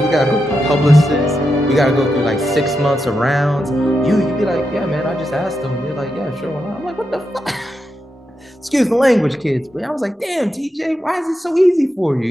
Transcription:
Already playing: C2 C3 D#3 C4 F4 G#4 C5 F5 G5
0.22 G#4
0.50 C2 D3 D5 F5
0.81 G2
1.11 B3
1.19 D#5
1.40 D4 B4 D5
1.73 G4
2.05 B4
2.16 G5
2.41 D3 B4 D5 F5
2.80 B4
3.20 G4
3.58 C2 G3 C5 D#5
3.65 C3
3.72 C4
3.79 D#4
3.86 G4
3.93 D#5

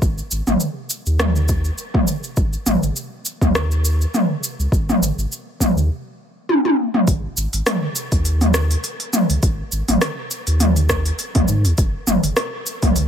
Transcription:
0.02 G#1, kick, cabasa
0.18 cabasa
0.31 G#1, cabasa
0.47 G#1, mid tom, cabasa
0.60 cabasa
0.90 cabasa
1.06 D#2, cabasa
1.20 cross-stick, mid tom, cabasa
1.36 cabasa
1.48 kick, cabasa
1.65 cabasa
1.78 cabasa
1.94 kick, mid tom
2.07 cabasa
2.24 cabasa
2.37 G#1, kick, cabasa
2.53 cabasa
2.66 G#1, mid tom, cabasa
2.83 G#1, cabasa
2.96 cabasa
3.25 cabasa
3.41 D#2, kick, mid tom, cabasa
3.55 cross-stick, cabasa
3.71 cabasa
3.85 cabasa
4.01 cabasa
4.14 mid tom, cabasa
4.44 cabasa
4.59 C#2, cabasa
4.72 G#1, kick, cabasa
4.89 mid tom, cabasa
5.01 G#1, cabasa
5.18 G#1, cabasa
5.32 cabasa
5.60 kick, mid tom, cabasa
5.76 D#2, cabasa
6.49 high tom
6.65 high tom
6.94 mid tom
7.08 G#1, kick, open hi-hat, cabasa
7.37 G#1, cabasa
7.53 G#1, open hi-hat, cabasa
7.66 cross-stick, mid tom, open hi-hat, cabasa
7.96 open hi-hat, cabasa
8.12 D#2, kick, open hi-hat, cabasa
8.25 open hi-hat, cabasa
8.41 mid tom, open hi-hat, cabasa
8.54 cross-stick, cabasa
8.71 open hi-hat, cabasa
8.84 open hi-hat, cabasa
9.00 open hi-hat
9.13 mid tom, cabasa
9.29 C#2, open hi-hat, cabasa
9.43 G#1, kick, open hi-hat, cabasa
9.72 G#1, cabasa
9.88 G#1, mid tom, open hi-hat, cabasa
10.01 cross-stick, open hi-hat, cabasa
10.31 open hi-hat, cabasa
10.47 D#2, open hi-hat, cabasa
10.60 mid tom, open hi-hat, cabasa
10.76 open hi-hat, cabasa
10.89 kick, cross-stick, cabasa
11.06 open hi-hat, cabasa
11.19 open hi-hat, cabasa
11.35 D#2, kick, mid tom, open hi-hat
11.48 G#2, cabasa
11.64 D#2, open hi-hat, cabasa
11.78 F#1, kick, open hi-hat, cabasa
12.07 F#1, mid tom, cabasa
12.23 F#1, open hi-hat, cabasa
12.37 cross-stick, open hi-hat, cabasa
12.66 open hi-hat, cabasa
12.83 C#2, kick, mid tom, open hi-hat, cabasa
12.96 open hi-hat, cabasa

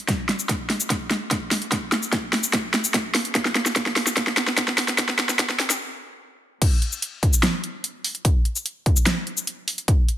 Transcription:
0.08 kick, snare, closed hi-hat
0.29 snare, closed hi-hat
0.39 shaker
0.49 kick, snare, closed hi-hat
0.70 snare, open hi-hat
0.80 shaker
0.90 kick, snare, closed hi-hat
1.11 snare, closed hi-hat
1.31 kick, snare, closed hi-hat
1.51 snare, open hi-hat
1.62 closed hi-hat
1.72 kick, snare, closed hi-hat
1.92 snare, closed hi-hat
2.03 shaker
2.13 kick, snare, closed hi-hat
2.33 snare, open hi-hat
2.43 shaker
2.53 kick, snare, closed hi-hat
2.74 snare, closed hi-hat
2.84 shaker
2.94 kick, snare, closed hi-hat
3.15 snare, open hi-hat
3.25 closed hi-hat
3.35 kick, snare, closed hi-hat
3.45 snare
3.55 snare, closed hi-hat
3.66 snare, shaker
3.76 kick, snare, closed hi-hat
3.86 snare
3.96 snare, open hi-hat
4.07 snare, shaker
4.17 kick, snare, closed hi-hat
4.27 snare
4.37 snare, closed hi-hat
4.48 snare
4.58 kick, snare, closed hi-hat
4.68 snare
4.78 snare, open hi-hat
4.88 snare, closed hi-hat
4.98 kick, snare, closed hi-hat
5.09 snare
5.19 snare, closed hi-hat
5.29 snare, shaker
5.39 kick, snare, closed hi-hat
5.50 snare
5.60 snare, open hi-hat
5.70 snare, closed hi-hat, shaker
6.62 kick, closed hi-hat, crash
6.82 closed hi-hat
6.92 shaker
7.02 closed hi-hat
7.23 kick, closed hi-hat
7.33 shaker
7.43 snare, closed hi-hat
7.64 closed hi-hat
7.84 closed hi-hat
8.04 open hi-hat
8.15 closed hi-hat
8.25 kick, closed hi-hat
8.45 closed hi-hat
8.56 shaker
8.66 closed hi-hat
8.86 kick, closed hi-hat
8.96 shaker
9.06 snare, closed hi-hat
9.27 closed hi-hat
9.37 shaker
9.47 closed hi-hat
9.68 open hi-hat
9.78 closed hi-hat
9.88 kick, closed hi-hat
10.09 closed hi-hat

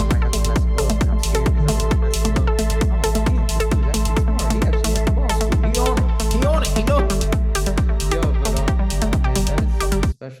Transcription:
Already playing: G4 A4 D5 E5 A5 C6
0.00 A1
0.11 kick, closed hi-hat
0.22 A4
0.33 A1 A3, open hi-hat
0.44 A1, closed hi-hat
0.56 A3, kick, closed hi-hat
0.78 A1 A4, open hi-hat
0.90 A1 A3, closed hi-hat
1.01 kick, closed hi-hat
1.12 A3
1.23 A1, open hi-hat
1.35 A1 A4, closed hi-hat
1.46 A3, kick, closed hi-hat
1.68 A1 A3, open hi-hat
1.80 A1, closed hi-hat
1.91 A4, kick, closed hi-hat
2.02 A3
2.14 A1, open hi-hat
2.25 A1 A3, closed hi-hat
2.36 kick, closed hi-hat
2.47 A4
2.59 A1 A3, open hi-hat
2.70 A1, closed hi-hat
2.81 A3, kick, closed hi-hat
3.04 A1 A4, open hi-hat
3.15 A1 A3, closed hi-hat
3.26 kick, closed hi-hat
3.38 A3
3.49 A1, open hi-hat
3.60 A1 A4, closed hi-hat
3.71 A3, kick, closed hi-hat
3.94 A1 A3, open hi-hat
4.05 A1, closed hi-hat
4.16 A4, kick, closed hi-hat
4.28 A3
4.39 A1, open hi-hat
4.50 A1 A3, closed hi-hat
4.62 kick, closed hi-hat
4.73 A4
4.84 A1 A3, open hi-hat
4.96 A1, closed hi-hat
5.07 A3, kick, closed hi-hat
5.29 A1 A4, open hi-hat
5.41 A1 A3, closed hi-hat
5.52 kick, closed hi-hat
5.63 A3
5.75 A1, open hi-hat
5.86 A1 A4, closed hi-hat
5.97 A3, kick, closed hi-hat
6.20 A1 A3, open hi-hat
6.31 A1, closed hi-hat
6.42 G4, kick, closed hi-hat
6.54 G3
6.65 G1, open hi-hat
6.72 A#5
6.76 G1 A3, closed hi-hat
6.87 kick, closed hi-hat
6.99 G4 D5
7.10 G1 G3, open hi-hat
7.21 G1, closed hi-hat
7.32 A3, kick, closed hi-hat
7.55 G1 G4, open hi-hat
7.66 G1 G3, closed hi-hat
7.78 kick, closed hi-hat
7.89 A3
8.00 G1, open hi-hat
8.11 G1 G4, closed hi-hat
8.23 G3, kick, closed hi-hat
8.45 G1 A3, open hi-hat
8.56 G1, closed hi-hat
8.68 G4, kick, closed hi-hat
8.79 G3
8.90 G1, open hi-hat
9.02 G1 A3, closed hi-hat
9.13 kick, closed hi-hat
9.24 G4
9.35 G1 G3, open hi-hat
9.47 G1, closed hi-hat
9.58 A3, kick, closed hi-hat
9.80 G1 G4, open hi-hat
9.92 G1 G3, closed hi-hat
10.03 kick, closed hi-hat

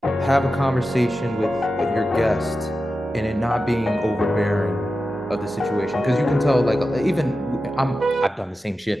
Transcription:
0.03 F#1 F#2 F#3 A#3 C#4 F4 F#4 A#4 F5
0.07 C#5
1.43 F4 C#5
1.62 A#4 F#5
1.79 G#4 F5
1.96 F4 C#5
2.11 D#2 D#3 A#3 D#4 F#4 A#4
2.15 C#5
3.51 F#5
3.86 D#5
4.19 G#1 G#2 G#3 B3 D#4 F#4 G#4 B4
5.60 A#4 F#5
5.94 F#4 D#5
6.11 D#4 B4
6.24 C#2 C#3 F3 G#3 C#4 F4 G#4
6.29 A#4
6.36 B4
8.01 B4

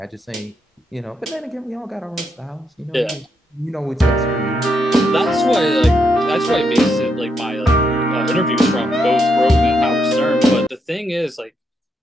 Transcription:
0.34 closed hi-hat
1.26 closed hi-hat
2.18 closed hi-hat
3.09 closed hi-hat
4.00 C3 A#3 C4 D#4 G4 A#4 D5, kick, closed hi-hat
4.62 G4, closed hi-hat
4.92 snare, closed hi-hat
5.26 C4 F4
5.53 D#4, closed hi-hat
5.84 F4, kick, closed hi-hat
6.17 G4
6.45 F4 G4 A#4, closed hi-hat
6.76 D#4 G4 C5, snare, closed hi-hat
7.37 closed hi-hat
7.66 C3 A#3 C4 D#4 G4 A#4 D6, kick, closed hi-hat
8.28 closed hi-hat
8.58 snare, closed hi-hat
8.91 F5
9.19 closed hi-hat
9.50 kick, closed hi-hat
9.83 D#5
10.11 C5, closed hi-hat
10.41 snare, closed hi-hat

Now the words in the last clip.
I just say, you know, but then again, we all got our own styles. You know, yeah. you know what's best for you. That's why like that's why I based it like my like uh, interviews from both Rogan and Howard Stern. But the thing is, like,